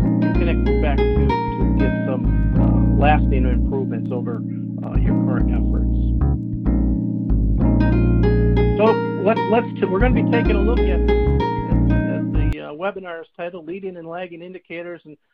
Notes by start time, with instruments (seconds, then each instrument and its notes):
0.00 tine electric piano A#2 F3 G#3 C4
0.04 tine electric piano C#4 D#4
0.22 nylon-string guitar D#4
0.35 fingered electric bass A#1, nylon-string guitar F4
0.66 nylon-string guitar G#4
0.98 nylon-string guitar G#4
1.16 fingered electric bass C#2
1.29 nylon-string guitar A#4
1.47 muted fingered electric bass stroke
1.59 fingered electric bass A#1, tine electric piano A#2 F3 G#3 C4 C#4 D#4
1.79 nylon-string guitar D#4
2.24 fingered electric bass G#1
2.53 fingered electric bass A#1, tine electric piano A#2 F3 G#3
2.57 tine electric piano C4 C#4 D#4
4.95 fingered electric bass G#1
5.04 tine electric piano A#2 F3 G#3
5.08 tine electric piano C4 C#4 D#4
5.40 fingered electric bass A#1
6.21 fingered electric bass C#2
6.53 muted fingered electric bass stroke
6.65 fingered electric bass A#1, tine electric piano A#2 F3 G#3 C4 C#4 D#4
7.29 fingered electric bass G#1
7.58 fingered electric bass A#1, tine electric piano A#2 F3 G#3 C4
7.64 tine electric piano C#4 D#4
7.80 nylon-string guitar D#4
7.92 nylon-string guitar F4
8.23 nylon-string guitar G#4
8.56 nylon-string guitar G#4
8.86 nylon-string guitar A#4
9.36 nylon-string guitar A#4
10.00 fingered electric bass G#1
10.09 tine electric piano A#2 F3 G#3
10.13 tine electric piano C4 C#4 D#4
10.33 nylon-string guitar D#4
10.45 fingered electric bass A#1, nylon-string guitar F4
10.77 nylon-string guitar G#4
11.08 nylon-string guitar G#4
11.26 fingered electric bass C#2
11.40 nylon-string guitar A#4
11.58 muted fingered electric bass stroke
11.70 fingered electric bass A#1, tine electric piano A#2 F3 G#3 C4 C#4 D#4
11.90 nylon-string guitar D#4
12.35 fingered electric bass G#1